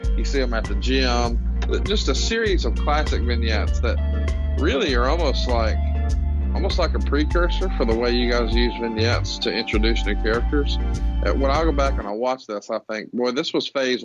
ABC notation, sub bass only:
X:1
M:4/4
L:1/16
Q:1/4=99
K:Gm
V:1 name="Sub bass" clef=bass
G,,,4 B,,,8- B,,,3 z | B,,,4 D,,8- D,,3 z | B,,,4 D,,6 C,,6 | G,,,8- G,,, z2 G,,2 z3 |
G,,,4 B,,,8- B,,,3 z |]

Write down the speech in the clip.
you see them at the gym. Just a series of classic vignettes that– really are almost like almost like a precursor for the way you guys use vignettes to introduce new characters. Uh, when I go back and I watch this, I think, boy, this was phase